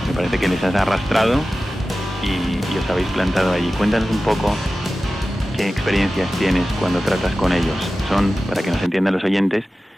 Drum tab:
CC |----------------|----------------|----------------|x-x-x-x-x-x-x-x-|
HH |o---o---o---o---|o---o---o---o---|o---o---o-------|----------------|
SD |----o-------o---|----o-------o---|----o-------o-o-|----o-------o---|
BD |oo-o----o-oo--o-|oo-o----o-oo--o-|oo-o----o-oo----|o-o---o-o-o---o-|

CC |x-x-x-x-x-x-x-x-|x-x-x-x-x-x-x-x-|
HH |----------------|----------------|
SD |----o-------o---|----o-------o---|
BD |o-----o-o-----o-|o-o---o-o-o---o-|